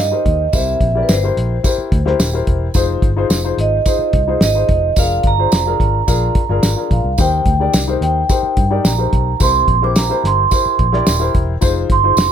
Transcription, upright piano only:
0.11 0.44 D#4 medium
0.11 0.44 G4 medium
0.11 0.44 A#4 medium
0.11 0.44 C5 medium
0.53 1.33 C3 medium
0.53 0.85 E4 medium
0.53 0.85 G4 medium
0.53 0.86 A#4 medium
0.53 0.86 C5 medium
0.95 1.16 E4 medium
0.95 1.17 G4 medium
0.95 1.17 A#4 medium
0.95 1.17 D5 medium
1.23 1.55 E4 medium
1.23 1.55 G4 medium
1.23 1.56 A#4 medium
1.23 1.56 C5 medium
1.64 1.96 E4 medium
1.64 1.96 G4 medium
1.64 1.97 A#4 medium
1.64 1.97 C5 medium
2.06 2.27 E4 medium
2.06 2.27 G4 medium
2.06 2.28 A#4 medium
2.06 2.28 C5 medium
2.33 2.66 E4 medium
2.33 2.66 G4 medium
2.33 2.66 A#4 medium
2.33 2.66 C5 medium
2.74 3.07 D#4 medium
2.74 3.07 F4 medium
2.74 3.07 G#4 medium
2.74 3.08 C5 medium
3.16 3.38 D#4 medium
3.16 3.38 F4 medium
3.16 3.38 G#4 medium
3.16 3.39 C5 medium
3.44 3.77 D#4 medium
3.44 3.76 F4 medium
3.44 3.77 G#4 medium
3.44 3.77 C5 medium
3.86 4.18 D#4 medium
3.86 4.18 F4 medium
3.86 4.18 G#4 medium
3.86 4.19 C5 medium
4.28 4.49 D#4 medium
4.28 4.49 F4 medium
4.28 4.49 G#4 medium
4.28 4.50 C5 medium
4.55 4.87 D#4 medium
4.55 4.87 F4 medium
4.55 4.88 G#4 soft
4.55 4.88 C5 medium
4.97 5.29 D4 medium
4.97 5.29 F4 medium
4.97 5.29 G#4 medium
4.97 5.30 A#4 medium
5.38 5.59 D4 medium
5.38 5.60 F4 medium
5.38 5.60 G#4 medium
5.38 5.61 C5 medium
5.66 5.98 D4 medium
5.66 5.98 F4 medium
5.66 5.99 G#4 medium
5.66 5.99 A#4 medium
6.07 6.39 D4 medium
6.07 6.40 F4 medium
6.07 6.40 G#4 medium
6.07 6.40 A#4 medium
6.49 6.71 D4 medium
6.49 6.71 F4 medium
6.49 6.71 G#4 medium
6.49 6.72 A#4 medium
6.76 7.09 D4 medium
6.76 7.09 F4 medium
6.76 7.09 G#4 medium
6.76 7.10 A#4 medium
7.18 7.98 D#3 medium
7.18 7.51 D#4 medium
7.18 7.51 G4 medium
7.18 7.51 A#4 medium
7.18 7.52 C5 medium
7.60 7.81 D#4 medium
7.60 7.82 G4 medium
7.60 7.82 A#4 medium
7.60 7.82 D5 medium
7.88 8.20 D#4 medium
7.88 8.20 G4 medium
7.88 8.20 A#4 medium
7.88 8.21 C5 medium
8.29 8.62 D#4 medium
8.29 8.62 G4 medium
8.29 8.62 A#4 medium
8.29 8.62 C5 medium
8.70 8.92 D#4 medium
8.70 8.93 G4 medium
8.70 8.93 A#4 medium
8.70 8.93 D5 medium
8.98 9.31 D#4 medium
8.98 9.31 G4 medium
8.98 9.31 A#4 medium
8.98 9.31 C5 medium
9.40 10.20 C3 medium
9.40 9.72 E4 medium
9.40 9.73 G4 medium
9.40 9.73 A#4 medium
9.40 9.73 C5 medium
9.82 10.04 E4 medium
9.82 10.04 G4 medium
9.82 10.04 A#4 medium
9.82 10.04 C5 medium
10.09 10.42 E4 medium
10.09 10.42 G4 medium
10.09 10.42 A#4 medium
10.09 10.43 C5 medium
10.51 10.83 E4 medium
10.51 10.84 G4 medium
10.51 10.84 A#4 medium
10.51 10.84 C5 medium
10.92 11.14 E4 medium
10.92 11.14 G4 medium
10.92 11.15 A#4 medium
10.92 11.15 D5 medium
11.20 11.52 E4 medium
11.20 11.52 G4 medium
11.20 11.53 A#4 medium
11.20 11.53 C5 medium
11.61 11.94 D#4 medium
11.61 11.94 F4 medium
11.61 11.94 G#4 medium
11.61 11.94 C5 medium
12.04 12.25 D#4 medium
12.04 12.26 F4 medium
12.04 12.26 G#4 medium
12.04 12.26 C5 medium

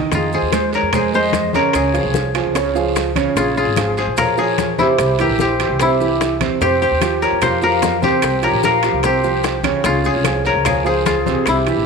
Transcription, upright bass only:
0.12 0.41 F2 loud
0.42 0.81 D#2 medium
0.82 1.60 F2 medium
1.74 2.03 C#2 loud
2.04 2.43 C2 medium
2.45 3.22 C#2 medium
3.36 3.65 A#1 loud
3.66 4.05 G#1 medium
4.07 4.84 A#1 medium
4.99 5.28 C2 loud
5.29 5.67 A#1 medium
5.69 6.46 C2 medium
6.61 6.90 F2 loud
6.91 7.30 D#2 medium
7.32 8.09 F2 medium
8.22 8.51 C2 loud
8.52 8.91 A#1 medium
8.93 9.70 C2 medium
9.84 10.13 C#2 loud
10.14 10.53 C2 medium
10.54 11.32 C#2 medium
11.46 11.75 C2 loud
11.76 11.85 A#1 loud

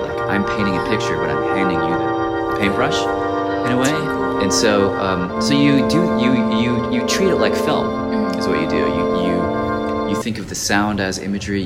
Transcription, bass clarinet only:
0.08 1.34 A#2 medium
1.37 2.64 A2 medium
2.67 3.94 G2 medium
3.97 4.98 F2 medium
5.27 6.53 D2 medium
6.58 7.84 E2 medium
7.88 9.14 F2 medium
9.20 10.19 G2 medium

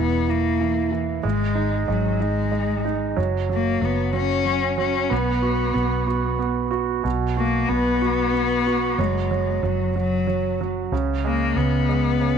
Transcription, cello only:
0.00 0.32 B3 medium
0.30 0.93 A#3 medium
1.26 1.86 G#3 medium
1.90 2.24 F#3 medium
2.23 2.94 G#3 medium
3.54 3.86 A#3 medium
3.84 4.16 B3 medium
4.16 4.76 C#4 loud
4.80 5.14 C#4 medium
5.12 6.41 B3 medium
7.37 7.71 A#3 medium
7.69 9.02 B3 loud
9.00 9.67 G#3 medium
9.65 9.96 F#3 medium
9.98 10.65 F#3 medium
11.25 11.58 A#3 medium
11.57 12.38 B3 medium

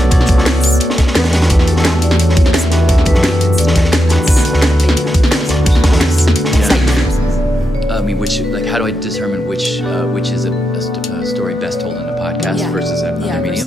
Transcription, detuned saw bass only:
0.03 0.36 B1 loud
0.38 0.79 C#2 loud
1.15 1.49 E2 loud
1.50 3.14 E2 loud
3.15 3.57 F#2 medium
3.58 3.74 E2 loud
3.76 4.18 E2 medium
4.54 4.96 D2 medium
5.49 5.57 D2 medium
5.58 5.91 D2 loud
5.93 6.34 E2 medium
6.70 7.04 B1 loud

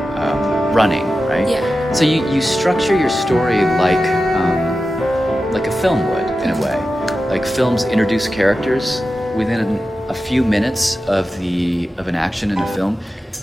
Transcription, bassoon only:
0.00 1.20 D4 loud
1.19 1.61 C4 loud
1.61 2.07 B3 loud
2.05 2.48 A3 loud
2.46 2.90 A4 loud
2.89 3.31 G4 loud
3.30 4.57 F#4 loud
4.56 4.99 E4 loud
5.00 5.41 C4 loud
5.42 5.85 A3 loud
5.83 6.31 F#4 loud
6.29 6.58 E4 medium
6.71 7.17 D4 loud
7.16 7.63 C4 medium
7.64 8.25 B3 loud
8.58 9.60 B3 loud
9.59 11.61 A3 medium

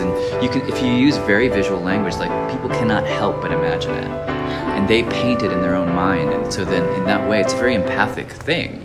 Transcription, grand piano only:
0.00 0.28 G1 medium
0.00 0.28 G2 medium
0.00 0.15 D4 medium
0.00 0.15 F#4 medium
0.00 0.15 G4 medium
0.00 0.16 A4 medium
0.31 1.86 G1 medium
0.31 1.86 G2 medium
0.31 0.54 D4 medium
0.31 0.55 E4 medium
0.31 0.55 G4 medium
0.31 0.55 B4 medium
0.71 0.94 D4 medium
0.71 0.94 E4 medium
0.71 0.94 G4 medium
0.71 0.95 B4 medium
1.11 1.34 D4 medium
1.11 1.34 E4 medium
1.11 1.34 G4 medium
1.11 1.34 B4 medium
1.50 1.73 D4 medium
1.50 1.73 E4 medium
1.50 1.74 G4 medium
1.50 1.74 D5 medium
1.89 2.65 A1 medium
1.89 2.65 A2 medium
1.89 2.13 C#4 medium
1.89 2.13 E4 medium
1.89 2.13 G4 medium
1.89 2.13 A4 medium
2.29 2.52 C#4 medium
2.29 2.52 E4 medium
2.29 2.53 G4 medium
2.29 2.53 B4 medium
2.69 3.45 D2 medium
2.69 3.45 D3 medium
2.69 2.92 D4 medium
2.69 2.92 E4 medium
2.69 2.92 G4 medium
2.69 2.93 C5 medium
3.09 3.32 D4 medium
3.09 3.32 E4 medium
3.09 3.32 G4 medium
3.09 3.32 D5 medium
3.48 4.24 D2 medium
3.48 4.24 D3 medium
3.48 3.71 B3 medium
3.48 3.71 D4 medium
3.48 3.72 G4 medium
3.48 3.72 B4 medium
3.88 4.11 B3 medium
3.88 4.11 D4 medium
3.88 4.11 G4 medium
3.88 4.12 B4 medium
4.11 4.27 E5 medium
4.27 5.03 D2 medium
4.27 5.03 D3 medium
4.27 4.50 C4 medium
4.27 4.51 D4 medium
4.27 4.51 F#4 medium
4.27 4.51 A4 medium
4.27 4.57 F#5 medium
4.59 4.66 A5 medium
4.66 4.90 C4 medium
4.66 4.90 D4 medium
4.66 4.90 F#4 medium
4.66 4.91 A4 medium
4.66 5.04 A5 medium
5.06 5.82 G1 medium
5.06 5.82 G2 medium
5.06 5.30 B3 medium
5.06 5.30 D4 medium
5.06 5.30 F#4 medium
5.06 5.30 G4 medium
5.47 5.70 B3 medium
5.47 5.70 D4 medium
5.47 5.70 F#4 medium
5.47 5.70 A4 medium
5.86 6.24 D2 medium
5.86 6.24 D3 medium
5.86 6.09 C4 medium
5.86 6.10 D4 medium
5.86 6.10 F4 medium
5.86 6.10 A4 medium
6.26 6.63 G1 medium
6.26 6.63 G2 medium
6.26 6.49 B3 medium
6.26 6.49 F4 medium
6.26 6.50 G4 medium
6.26 6.50 A4 medium
6.66 8.15 G1 medium
6.66 8.15 G2 medium
6.66 6.89 C4 medium
6.66 6.89 E4 medium
6.66 6.89 G4 medium
6.66 6.89 B4 medium
7.05 7.28 C4 medium
7.05 7.28 E4 medium
7.05 7.29 G4 medium
7.05 7.29 C5 medium
7.45 7.68 C4 medium
7.45 7.68 E4 medium
7.45 7.68 G4 medium
7.45 7.69 C5 medium
7.84 8.07 C4 medium
7.84 8.08 E4 medium
7.84 8.08 G4 medium
7.84 8.08 B4 medium

